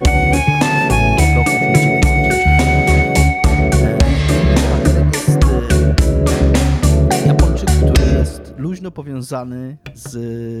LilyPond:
<<
  \new Staff \with { instrumentName = "Flute" } { \time 7/8 \key d \lydian \tempo 4 = 106 fis''8 gis''8 a''8 gis''8 fis''4. | fis''2. r8 | r2. r8 | r2. r8 |
r2. r8 | }
  \new Staff \with { instrumentName = "Synth arpeggio sound" } { \time 7/8 \key d \lydian d'8 cis'8 d'8 fis'8 e'8 d'8 e'8 | d'8 fis'8 fis'8 fis'8 cis'8 d'8 fis'8 | cis'8 d'8 d'8 d'8 d'8 cis'8 fis'8 | e'8 d'8 cis'8 d'8 fis'8 d'8 fis'8 |
d'8 r2. | }
  \new Staff \with { instrumentName = "Tonewheel organ" } { \clef bass \time 7/8 \key d \lydian <cis e fis b>8 r8 <cis e fis a>4 r8 <cis e fis a>16 <cis e fis a>8.~ | <cis e fis a>8 r8 <cis e fis gis>4 r8 <cis e fis a>16 <cis e fis a>8. | r8 <cis e fis a>4~ <cis e fis a>16 r8 <cis e fis b>8 r16 <cis e fis a>16 r16 | <cis e fis gis>4 r8 <cis e fis a>4~ <cis e fis a>16 r8 <cis e fis gis>16 |
<cis e fis a>8 r2. | }
  \new Staff \with { instrumentName = "Fretless electric bass" } { \clef bass \time 7/8 \key d \lydian d,8. d8. a,,8 d,8 r8 d16 r16 | d8 r16 d,8. d,16 r16 d,16 r16 d,8 cis,16 r16 | d,8. cis,8. d,8 r16 d8 r16 d,8 | d,8. cis,8. d,8 r16 d8 r16 d,8 |
d,8 r2. | }
  \new DrumStaff \with { instrumentName = "Drums" } \drummode { \time 7/8 <hh bd>8 hh8 <hh sn>8 hh8 hh8 hh8 hh8 | <hh bd>8 hh8 <hh sn>8 <hh sn>8 hh8 <hh bd sn>8 hh8 | <cymc bd>8 hh8 <hh sn>8 hh8 hh8 <hh bd>8 hh8 | <hh bd>8 <hh sn>8 <hh sn>8 hh8 hh8 <hh bd>8 hh8 |
<bd rb>4 r4 r4. | }
>>